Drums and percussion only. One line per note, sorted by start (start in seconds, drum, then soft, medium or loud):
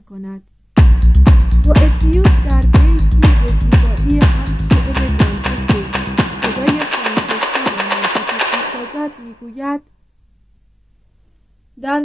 0.78 kick loud
0.78 clap soft
0.78 closed hi-hat medium
1.02 open hi-hat loud
1.15 closed hi-hat medium
1.27 kick loud
1.27 clap soft
1.27 closed hi-hat medium
1.39 open hi-hat medium
1.51 open hi-hat loud
1.64 closed hi-hat medium
1.76 kick loud
1.76 clap medium
1.76 closed hi-hat medium
1.89 closed hi-hat soft
2.01 open hi-hat loud
2.13 closed hi-hat medium
2.25 kick loud
2.25 clap medium
2.25 closed hi-hat medium
2.38 closed hi-hat soft
2.50 open hi-hat loud
2.62 closed hi-hat soft
2.74 kick loud
2.74 clap medium
2.74 closed hi-hat medium
2.99 open hi-hat loud
3.12 closed hi-hat medium
3.24 kick loud
3.24 clap medium
3.24 closed hi-hat medium
3.36 closed hi-hat soft
3.48 open hi-hat loud
3.61 closed hi-hat medium
3.73 kick loud
3.73 clap medium
3.73 closed hi-hat medium
3.85 closed hi-hat soft
3.97 open hi-hat loud
4.10 closed hi-hat medium
4.22 kick loud
4.22 clap medium
4.22 closed hi-hat medium
4.34 closed hi-hat soft
4.47 open hi-hat loud
4.59 closed hi-hat medium
4.71 kick loud
4.71 clap medium
4.71 closed hi-hat medium
4.96 clap medium
4.96 open hi-hat loud
5.08 closed hi-hat medium
5.20 kick loud
5.20 clap medium
5.20 closed hi-hat medium
5.33 open hi-hat medium
5.45 clap medium
5.45 open hi-hat loud
5.57 closed hi-hat soft
5.69 kick loud
5.69 clap medium
5.69 closed hi-hat medium
5.82 closed hi-hat soft
5.94 clap medium
5.94 open hi-hat loud
6.07 closed hi-hat medium
6.19 kick loud
6.19 clap medium
6.19 closed hi-hat medium
6.31 closed hi-hat soft
6.43 clap medium
6.43 open hi-hat loud
6.56 closed hi-hat soft
6.68 kick loud
6.68 clap medium
6.68 closed hi-hat medium
6.80 clap medium
6.92 clap medium
6.92 open hi-hat loud
7.05 clap medium
7.05 closed hi-hat medium
7.17 kick loud
7.17 clap loud
7.17 closed hi-hat medium
7.30 clap medium
7.30 closed hi-hat soft
7.42 clap loud
7.42 open hi-hat loud
7.54 clap medium
7.54 closed hi-hat soft
7.66 kick loud
7.66 clap loud
7.66 closed hi-hat medium
7.79 clap medium
7.79 closed hi-hat soft
7.91 clap loud
7.91 open hi-hat loud
8.03 clap medium
8.03 closed hi-hat soft
8.15 kick loud
8.15 clap loud
8.15 closed hi-hat medium
8.28 clap medium
8.28 closed hi-hat soft
8.40 clap loud
8.40 open hi-hat loud
8.53 clap loud
8.53 closed hi-hat medium